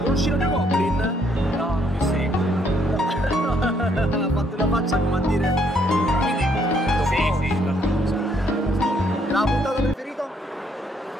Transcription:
0.06 F#1 F3 A#3 C#4 D#4 G#4 C#5
0.40 F#5
0.57 F#2
0.70 F3 A#3 C#4 D#4 G#4 C#5 A#5
0.90 F#1
1.04 A#3
1.21 A#1
1.35 F#1 F3 A#3 D#4 G#4 C#5
1.53 C#4
1.69 F#1
2.01 C#2 F3 A#3 C#4 D#4 G#4 D#5
2.33 F#2 F#4
2.65 F#1 F3 A#3 D#4 G#4 C#5
2.99 A#5
3.17 F#1
3.30 F3 A#3 D#4 G#4 D#5 C#6
3.49 F1
3.64 A#3
3.82 F#2
3.95 F#1 F3 A#3 D#4 G#4 C5
4.13 C#4
4.29 C#2
4.58 F#1 F3 A#3 C#4 D#4 G#4 A#4 G#5
4.77 F#5, muted fretless electric bass stroke
4.91 F#1 F#3 A#3 D#4 F#4 G#4 C5
5.24 F#1 D#4
5.43 F#5
5.57 G#5
5.75 F#2 B5
5.89 F3 A#3 D#4 G#4 C5 C6
6.08 F#1 A#5
6.21 C4 G#5
6.40 C2 G5
6.54 F3 A#3 D#4 G#4 C5 F#5
6.71 D#4 G5, muted fretless electric bass stroke
6.86 F#1 G#5
7.06 A#5
7.16 F#1 F3 A#3 D#4 G#4 B5
7.20 D#5 C6
7.50 F#2 G#4
7.83 F#1 G#3 C#4 D#4 E4 C#5
8.33 F#1
8.48 G#3 C#4 D#4 E4 A#4
8.66 F#1
8.81 C4 A#5
8.99 F#2
9.13 G#3 C#4 D#4 E4 C#5
9.30 C#4, muted fretless electric bass stroke
9.45 G#1 G#5
9.77 F#1 G#3 C#4 D#4 E4 C#5

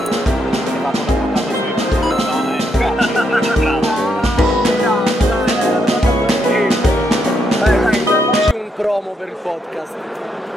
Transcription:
Already playing: A#1 F3 A#3 C#4 F4 G#4
0.11 C#4 F4 G#4 C5, snare, closed hi-hat
0.25 C2 C3 E3 A#3 C4 E4 G4 A#4, kick, closed hi-hat
0.53 C#2, snare, closed hi-hat
0.66 F2 C4 E4 G4 A#4, closed hi-hat
0.94 A1, snare, closed hi-hat
1.07 G#1 G#2 D#3 G#3 C4 D#4 F4 G#4, kick, closed hi-hat
1.36 A#1, snare, closed hi-hat
1.49 C2 C4 D#4 F4 G4 C5, closed hi-hat
1.77 C4 D#4 F4 A#4 C5, snare, closed hi-hat
1.91 D#2 C4 D#4 F4 A#4, kick, closed hi-hat
2.18 C#2, snare, closed hi-hat
2.32 C2 C4 D#4 F4 G4 G#4, closed hi-hat
2.59 A#1, snare, closed hi-hat
2.73 C2 C3 E3 A#3 C4 E4 G4 A#4, kick, closed hi-hat
3.01 A#1, snare, closed hi-hat
3.14 C2 C4 E4 G4 A#4, closed hi-hat
3.40 C4 E4 G4 A#4, snare, closed hi-hat
3.55 D#2 D#3 A#3 C#4 D#4 G4 A#4, kick, closed hi-hat
3.82 snare, closed hi-hat
3.96 G2 C#4 D#4 G4 C#5, closed hi-hat
4.23 kick, snare, closed hi-hat
4.37 G#1 G#2 B3 D#4 F#4 G#4 B4, kick, crash
4.65 A#1 D#4 F#4 B4, snare, clap, closed hi-hat
4.79 B1 B3 D#4 F#4 G#4 B4, closed hi-hat
5.06 snare, clap, closed hi-hat
5.20 G#1 G#2 C4 D#4 F#4 G#4 C5, kick, closed hi-hat
5.47 F#4 C5 D#5, snare, clap, closed hi-hat
5.61 A#1 C4 D#4 F#4 G#4 C5, closed hi-hat
5.88 D2 D#5, snare, clap, closed hi-hat
6.02 C#2 C#3 B3 C#4 E4 G#4 B4 C#5, kick, closed hi-hat
6.29 G#1 C#5, snare, clap, closed hi-hat
6.43 B1 B3 C#4 E4 G#4 B4, closed hi-hat
6.70 snare, clap, closed hi-hat
6.83 D#2 D#3 A#3 C#4 D#4 G4 A#4, kick, closed hi-hat
7.11 C#2, snare, clap, closed hi-hat
7.24 B1 A#3 C#4 D#4 G4 A#4 C#5, closed hi-hat
7.51 C2, snare, clap, closed hi-hat
7.65 B1 B2 G#3 B3 D#4 F#4 G#4, kick, closed hi-hat
7.93 D#2, snare, clap, closed hi-hat
8.06 C#2 G#3 B3 D#4 F#4 B4 D#5, closed hi-hat
8.33 F#4 G#4 D#5, snare, clap, closed hi-hat
8.48 B1 G#3 B3 D#4, kick, closed hi-hat

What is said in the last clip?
Avete fatto una puntata sui... No, eh, infatti, non mi sembrava. Bravo, bravo. Era, era, era domanda a trabocchetto. Dai, dai, dai, facci un promo per il podcast.